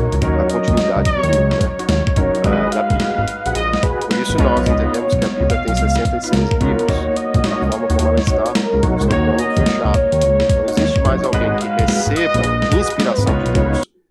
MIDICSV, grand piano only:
0, 0, Header, 1, 2, 480
1, 0, Start_track
1, 0, Key_signature, -6, "minor"
1, 0, Tempo, 555556
1, 188, Time_signature, 4, 2, 24, 8
1, 11955, End_track
2, 0, Start_track
2, 0, Title_t, "Grand piano"
2, 0, Program_c, 0, 0
2, 0, Control_c, 0, 64, 127
2, 0, Note_on_c, 0, 54, 61
2, 0, Note_on_c, 0, 61, 60
2, 0, Note_on_c, 0, 63, 54
2, 0, Note_on_c, 0, 70, 69
2, 152, Note_off_c, 0, 54, 0
2, 155, Note_off_c, 0, 61, 0
2, 159, Note_off_c, 0, 63, 0
2, 162, Note_off_c, 0, 70, 0
2, 183, Note_on_c, 0, 54, 64
2, 191, Note_on_c, 0, 61, 57
2, 198, Note_on_c, 0, 63, 54
2, 205, Note_on_c, 0, 70, 69
2, 1832, Note_off_c, 0, 54, 0
2, 1836, Note_off_c, 0, 61, 0
2, 1840, Note_off_c, 0, 63, 0
2, 1843, Note_off_c, 0, 70, 0
2, 1870, Note_on_c, 0, 54, 54
2, 1873, Note_on_c, 0, 61, 46
2, 1876, Note_on_c, 0, 63, 47
2, 1880, Note_on_c, 0, 70, 56
2, 2097, Note_off_c, 0, 63, 0
2, 2103, Note_on_c, 0, 56, 62
2, 2109, Note_off_c, 0, 54, 0
2, 2110, Note_on_c, 0, 63, 57
2, 2111, Note_off_c, 0, 61, 0
2, 2111, Note_off_c, 0, 70, 0
2, 2118, Note_on_c, 0, 66, 59
2, 2121, Control_c, 0, 64, 0
2, 2124, Note_on_c, 0, 70, 55
2, 2182, Note_on_c, 0, 71, 65
2, 2190, Note_off_c, 0, 70, 0
2, 2278, Control_c, 0, 64, 127
2, 3752, Note_off_c, 0, 56, 0
2, 3756, Note_off_c, 0, 63, 0
2, 3760, Note_off_c, 0, 66, 0
2, 3783, Note_on_c, 0, 59, 72
2, 3790, Note_on_c, 0, 63, 61
2, 3792, Note_off_c, 0, 71, 0
2, 3798, Note_on_c, 0, 65, 62
2, 3799, Control_c, 0, 64, 0
2, 3804, Note_on_c, 0, 73, 78
2, 3974, Control_c, 0, 64, 127
2, 5671, Note_off_c, 0, 59, 0
2, 5675, Note_off_c, 0, 63, 0
2, 5679, Note_off_c, 0, 65, 0
2, 5682, Note_off_c, 0, 73, 0
2, 5707, Note_on_c, 0, 59, 47
2, 5711, Note_on_c, 0, 63, 47
2, 5714, Note_on_c, 0, 65, 47
2, 5718, Note_on_c, 0, 73, 56
2, 5936, Note_off_c, 0, 63, 0
2, 5943, Note_on_c, 0, 58, 62
2, 5948, Note_off_c, 0, 59, 0
2, 5949, Note_off_c, 0, 73, 0
2, 5949, Note_on_c, 0, 63, 57
2, 5952, Note_off_c, 0, 65, 0
2, 5955, Note_on_c, 0, 66, 58
2, 5958, Control_c, 0, 64, 0
2, 5962, Note_on_c, 0, 73, 67
2, 6116, Control_c, 0, 64, 127
2, 7831, Note_off_c, 0, 58, 0
2, 7834, Note_off_c, 0, 63, 0
2, 7838, Note_off_c, 0, 66, 0
2, 7841, Note_off_c, 0, 73, 0
2, 7862, Note_on_c, 0, 58, 65
2, 7868, Note_on_c, 0, 63, 57
2, 7875, Note_on_c, 0, 66, 56
2, 7883, Note_on_c, 0, 73, 72
2, 9751, Note_off_c, 0, 58, 0
2, 9754, Note_off_c, 0, 63, 0
2, 9757, Note_off_c, 0, 66, 0
2, 9761, Note_off_c, 0, 73, 0
2, 9782, Note_on_c, 0, 56, 66
2, 9788, Note_on_c, 0, 63, 59
2, 9795, Note_on_c, 0, 66, 60
2, 9799, Control_c, 0, 64, 0
2, 9802, Note_on_c, 0, 71, 68
2, 9969, Control_c, 0, 64, 127
2, 11432, Note_off_c, 0, 56, 0
2, 11435, Note_off_c, 0, 63, 0
2, 11438, Note_off_c, 0, 66, 0
2, 11442, Note_off_c, 0, 71, 0
2, 11460, Note_on_c, 0, 59, 70
2, 11466, Note_on_c, 0, 63, 63
2, 11474, Note_on_c, 0, 65, 64
2, 11480, Note_on_c, 0, 73, 75
2, 11481, Control_c, 0, 64, 0
2, 11635, Control_c, 0, 64, 127
2, 11955, Note_off_c, 0, 59, 0
2, 11955, Note_off_c, 0, 63, 0
2, 11955, Note_off_c, 0, 65, 0
2, 11955, Note_off_c, 0, 73, 0
2, 11955, End_track
0, 0, End_of_file